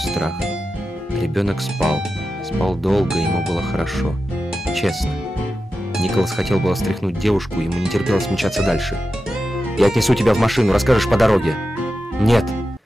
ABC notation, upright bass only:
X:1
M:4/4
L:1/8
Q:"Swing" 1/4=169
K:Fm
V:1 name="Upright bass" clef=bass
F,,2 G,,2 A,, z B,,2 | C,2 G,,2 ^D,,2 B,,,2 | C,, z A,,,2 B,,,2 C,,2 | F,,2 E,,2 =D,, z =A,,2 |
G,,2 B,,2 C,2 G,,2 | F,,,4 C,,4 | F,,,4 C,,4 | F,,,4 C,,4 |
F,,,4 C,,4 |]